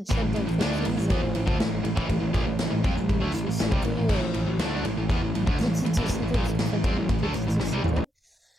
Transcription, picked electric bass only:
0.11 A1
0.24 A1
0.37 A1
0.49 A1
0.62 D2
0.86 A1
0.99 A1
1.11 E2
1.23 A1
1.36 A1
1.48 D2
1.61 A1
1.85 A1
1.97 A1
2.10 A1
2.21 A1
2.35 A#1
2.47 A1
2.71 A1
2.85 F2
2.98 A1
3.09 A1
3.22 D2
3.35 A1
3.48 A1
3.60 A1
3.72 C2
3.86 A1
3.97 A1
4.10 A1
4.23 A1
4.35 A1
4.47 A1
4.59 D2
4.84 A1
4.96 A1
5.10 E2
5.22 A1
5.34 A1
5.48 D2
5.59 A1
5.83 A1
5.97 A1
6.10 A1
6.22 A1
6.34 A#1
6.48 A1
6.73 A1
6.84 F2
6.98 A1
7.10 A1
7.22 D2
7.34 A1
7.46 A1
7.59 A1
7.72 C2
7.83 A1
7.96 A1

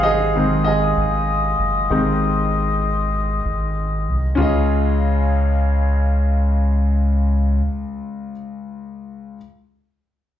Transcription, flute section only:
Already playing: G#4 D#5 C6 D#6
4.38 C#4 C#5 D#5 F5 G#5

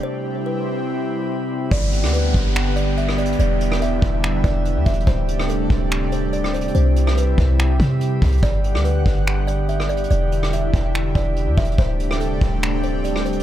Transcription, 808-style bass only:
1.71 G1
2.03 D2
2.34 G1
3.39 E1
4.02 E1
4.44 E1
4.76 E2
4.86 E1
5.07 D1
5.70 D1
6.75 C2
7.38 C2
7.80 C3
8.22 C2
8.43 G1
8.74 D2
9.06 G1
10.11 E1
10.74 E1
11.15 E1
11.47 E2
11.58 E1
11.78 D1
12.41 D1

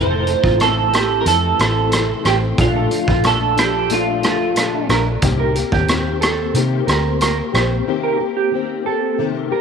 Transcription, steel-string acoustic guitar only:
Already playing: F2 C3 E3 A3 C4
0.26 E3 A3 C4
0.59 C3 E3 A3 C4
0.92 E3 A3 C4
1.25 F2 C3 E3 A3 C4
1.58 A3 C4
1.62 E3
1.91 C3 E3 A3 C4
2.24 E3 A3 C4
2.58 A#2 F3 A3 D4
2.90 A3 D4
2.94 F3
3.23 A#2 F3 A3 D4
3.56 F3 A3 D4
3.89 A#2 F3 A3 D4
4.22 F3 A3 D4
4.55 A#2 F3 A3 D4
4.88 F3 A3 D4
5.21 C3 D#3 A#3 C4 G4
5.54 A#3 C4 G4
5.87 D#3 A#3 C4 G4
6.20 A#3 C4 G4
6.54 C3 D#3 A#3 C4 G4
6.86 A#3 C4 G4
7.21 A#3 C4 G4
7.52 C4 G4
7.56 A#3
7.86 C3 D#3 A#3 C4 G4
8.19 A#3 C4 G4
8.51 D#3 A#3 C4 G4
8.85 A#3 C4 G4
9.18 C3 D#3 A#3 C4 G4
9.51 A#3 C4 G4

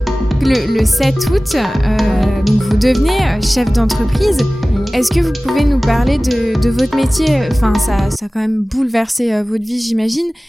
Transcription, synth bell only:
0.07 F#4
0.44 G#4
0.68 G#4
0.92 B4
1.16 F#4
1.51 G#4
1.75 G#4
1.99 B4
2.23 F#4
2.61 G#4
2.85 G#4
2.95 G#4
3.09 G#5
3.33 G#4
3.56 G#5
3.67 G#4
3.91 F#4
4.15 B4
4.39 F#4
4.76 G#4
5.01 F#4
5.24 B4
5.48 F#4
5.83 G#4
6.07 F#4
6.31 B4
6.55 F#4
6.92 G#4
7.16 F#4
7.41 B4
7.64 F#4
7.99 G#4

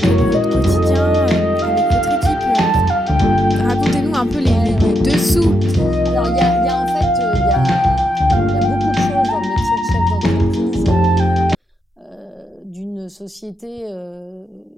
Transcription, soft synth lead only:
0.03 C#5
0.34 D#5
0.98 D#5
1.30 D#5
1.62 F5
2.26 G5
2.58 A5
2.90 F5
3.07 G5
5.77 D#5
6.27 F5
6.72 G5
7.03 F5
7.54 G5
8.00 G5
8.32 F5
8.64 G5
9.28 A#5
10.88 A5
11.20 G5
11.52 D#5

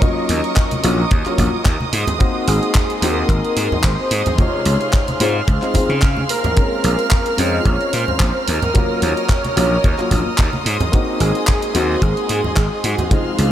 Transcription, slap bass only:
0.29 D#2
0.84 A#1
1.11 D#2
1.26 muted slap bass stroke
1.38 A#1
1.53 muted slap bass stroke
1.66 D#2
1.93 G#2
2.47 G#1
3.02 D#2
3.29 G#1
3.57 G#2
3.72 muted slap bass stroke
3.84 G#1
4.11 G#2
4.66 C#2
5.20 G#2
5.48 C#2
5.89 C#3
6.84 A#1
7.38 F2
7.66 A#1
7.93 A#2
8.08 muted slap bass stroke
8.20 A#1
8.48 D#2
9.02 D#2
9.57 A#1
9.84 D#2
9.99 muted slap bass stroke
10.11 A#1
10.26 muted slap bass stroke
10.39 D#2
10.66 G#2
11.20 G#1
11.75 D#2
12.02 G#1
12.30 G#2
12.45 muted slap bass stroke
12.57 G#1
12.84 G#2
13.39 C#2

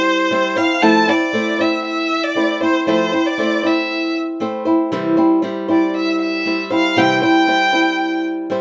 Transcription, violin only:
Already playing: C5
0.57 F5
0.82 A5
1.09 D5
1.60 E5
1.85 E5
2.24 D5
2.63 C5
2.88 C5
3.27 D5
3.66 E5
5.71 D5
5.97 E5
6.21 E5
6.73 F5
6.98 G5
7.24 G5

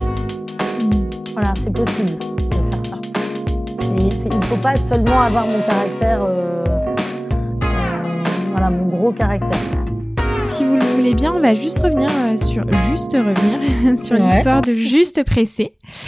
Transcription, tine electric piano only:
Already playing: D#3 G#3 B3 F#4
0.60 D#3 G#3 B3 F#4
1.74 D#3 G#3 B3 F#4
2.19 D#3 G#3 B3 F#4
2.51 C#3 G#3 A#3 F4
3.15 C#3 G#3 A#3 F4
3.78 C#3 F#3 A#3 F#4
4.29 C#3 F#3 A#3 F#4
5.07 C#3 A#3 B3 F#4
5.71 C#3 G#3 B3 F#4
6.86 C#3 A#3 B3 F#4
7.31 C#3 G#3 A#3 F4
7.63 C#3 G#3 A#3 F4
8.26 C#3 G#3 A#3 F4
9.41 C#3 G#3 A#3 F4
10.18 C#3 A#3 B3 F#4
10.82 C#3 G#3 B3 F#4
11.96 C#3 A#3 B3 F#4
12.41 C#3 G#3 A#3 F4
12.73 C#3 G#3 A#3 F4
13.37 C#3 G#3 A#3 F4
14.52 C#3 G#3 A#3 F4

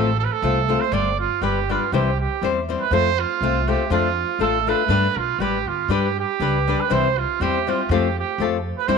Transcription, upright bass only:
Already playing: A1
0.42 C2
0.92 G1
1.41 G1
1.92 C2
2.42 E2
2.91 F2
3.41 C2
3.90 F2
4.39 A1
4.88 G2
5.16 B1
5.38 A1
5.66 G1
5.88 G2
6.40 C#2
6.90 C2
7.40 E2
7.89 F2
8.38 F2
8.88 G2

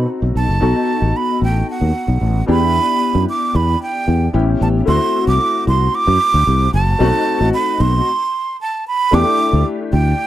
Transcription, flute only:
0.37 A5
1.17 B5
1.44 G5
1.70 F#5
2.50 B5
3.29 D6
3.56 B5
3.83 G5
4.62 A5
4.88 C6
5.28 D6
5.68 C6
5.95 D6
6.74 A5
7.54 B5
7.81 C6
8.61 A5
8.88 B5
9.14 D6
9.93 G5

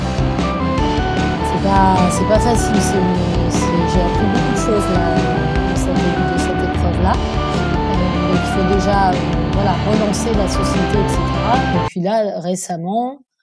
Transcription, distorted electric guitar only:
Already playing: C3
0.00 G3 C4
0.17 C3 G3 C4
0.39 C3 G3 C4
0.58 C3 G3 C4
0.79 D2 A2 D3
0.99 D2 A2 D3
1.18 D2 A2 D3
1.38 D2 A2 D3
1.58 D2 A2 D3
1.78 D2 A2 D3
1.97 D2 A2 D3
2.17 D2 A2 D3
2.35 D2 A2 D3
2.55 D2 A2 D3
2.75 D2 A2 D3
2.94 D2 A2 D3
3.14 D2 A2 D3
3.34 D2 A2 D3
3.54 D2 A2 D3
3.74 D2 A2 D3
3.94 G2 D3 G3
4.14 G2 D3 G3
4.34 G2 D3 G3
4.55 G2 D3 G3
4.75 G2 D3 G3
4.95 G2 D3 G3
5.14 G2 D3 G3
5.34 G2 D3 G3
5.55 C3 G3 C4
5.75 C3 G3 C4
5.95 C3 G3 C4
6.14 C3 G3 C4
6.35 D2 A2 D3
6.55 D2 A2 D3
6.75 D2 A2 D3
6.95 D2 A2 D3
7.14 D2 A2 D3
7.35 A2 D3
7.54 D2 A2 D3
8.13 A2 D3
8.32 D2 A2 D3
8.53 A2 D3
8.72 D2 A2 D3
8.92 A2 D3
9.12 D2 A2 D3
9.74 A2 D3
9.93 D2 A2 D3
10.15 A2 D3
10.34 C3 G3 C4
10.54 G3 C4
10.74 C3 G3 C4
11.33 G3 C4
11.52 C3 G3 C4
11.73 G3 C4

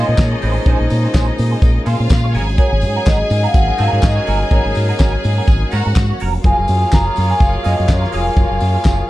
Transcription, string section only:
Already playing: D#4 D#5
1.86 F4 F5
2.34 G#4 G#5
5.72 F#4 F#5
6.44 F4 F5

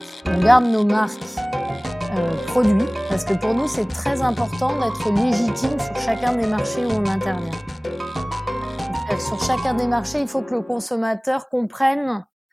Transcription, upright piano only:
0.26 C#4 D#4 G4
0.42 C#4 D#4 G4
0.90 G3 A#3 C4
1.38 F#5
1.53 F3 G3 C#4 G5
1.69 F5
1.85 D#5
2.01 D5
2.16 G3 A#3 C4 C5
2.27 C#5
2.38 C5
2.48 A#4
2.64 C5
2.79 F3 G3 C#4 C#5
2.95 D5
3.11 D#5
3.27 F5
3.43 G3 A#3 C4 G5
3.58 C6
4.05 F3 G3 C#4
4.69 G3 A#3 C4 C6
4.79 C#6
4.90 C6
5.02 A#5
5.17 G5
5.32 F3 G3 C#4 F5
5.48 A#4
5.65 C#5
5.79 F5
5.94 G3 A#3 C4 G5
6.11 F5
6.27 E5
6.43 D#5
6.58 F3 G3 C#4 C#5
6.74 G4
7.21 G3 A#3 C4
7.84 F3 G3 C#4
8.00 D#6
8.16 C#6
8.31 B5
8.47 G3 A#3 C4 C6
8.62 D#5
8.79 G5
8.94 A#5
9.09 F3 G3 C#4 C6
9.25 A#5
9.41 C6
9.52 C#6
9.62 G#5
9.72 G3 A#3 C4
10.36 F3 G3 C#4

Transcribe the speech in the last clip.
on garde nos marques euh, produits, parce que pour nous, c'est très important d'être légitime sur chacun des marchés où on intervient. Que sur chacun des marchés, il faut que le consommateur comprenne